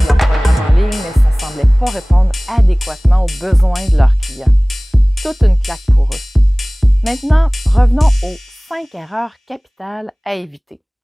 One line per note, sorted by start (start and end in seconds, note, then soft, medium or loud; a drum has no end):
0.10 0.18 C#2 medium
0.10 kick medium
0.10 cross-stick medium
0.10 closed hi-hat soft
0.21 kick loud
0.21 clap loud
0.21 closed hi-hat medium
0.33 clap soft
0.45 0.54 B1 medium
0.45 cross-stick medium
0.45 open hi-hat medium
0.57 closed hi-hat soft
0.57 mid tom medium
0.68 kick loud
0.92 open hi-hat loud
1.16 kick loud
1.39 open hi-hat medium
1.63 kick loud
1.87 open hi-hat medium
2.10 kick loud
2.34 open hi-hat medium
2.57 kick loud
2.81 open hi-hat loud
3.05 kick loud
3.28 open hi-hat medium
3.52 kick loud
3.75 open hi-hat medium
3.88 kick medium
3.99 kick loud
4.23 open hi-hat medium
4.46 kick loud
4.70 open hi-hat loud
4.94 kick loud
5.17 open hi-hat medium
5.41 kick loud
5.64 open hi-hat medium
5.88 kick loud
6.12 open hi-hat medium
6.35 kick loud
6.59 open hi-hat loud
6.83 kick loud
7.06 open hi-hat medium
7.30 kick loud
7.54 open hi-hat medium
7.66 kick medium
7.77 kick loud
8.01 kick loud
8.01 crash medium